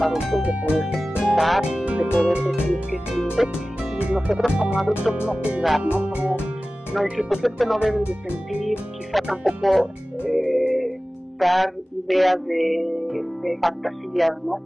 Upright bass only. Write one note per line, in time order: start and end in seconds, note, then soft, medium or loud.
0.00 0.19 A#1 medium
0.21 0.43 C2 loud
0.44 0.67 G2 loud
0.68 1.13 G2 medium
1.16 1.50 F2 loud
1.52 1.86 F2 medium
1.87 2.10 F2 medium
2.11 2.34 G2 loud
2.35 2.57 C#3 loud
2.59 3.04 B1 medium
3.06 3.40 A#1 medium
3.42 3.76 A#1 medium
3.77 4.00 A#1 medium
4.01 4.24 C2 loud
4.24 4.47 G2 loud
4.49 4.94 G2 medium
4.96 5.30 F2 medium
5.32 5.66 F2 medium
5.68 5.90 F2 medium
5.91 6.14 G2 loud
6.15 6.38 C#3 loud
6.39 6.84 C#3 medium
6.86 7.20 A#1 loud
7.22 7.56 A#1 medium
7.58 7.81 A#1 medium
7.81 8.04 C2 loud
8.05 8.28 G2 loud
8.29 8.75 G2 medium
8.77 9.11 F2 medium
9.13 9.47 F2 medium
9.48 9.71 F2 medium
9.72 9.95 G2 loud
9.96 10.18 C#3 loud
10.20 10.65 F2 medium
10.68 11.01 A#1 loud
11.03 11.37 A#1 medium
11.39 11.61 A#1 medium
11.63 11.85 C2 loud
11.86 12.08 G2 medium
12.10 12.32 E2 medium
12.34 12.55 C2 medium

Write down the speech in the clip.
adultos de poder expresar, de poder decir qué siente. Y nosotros como adultos no juzgar, no, no, decir, pues es que no debes de sentir, quizá tampoco eh, ideas de, de fantasías, ¿no?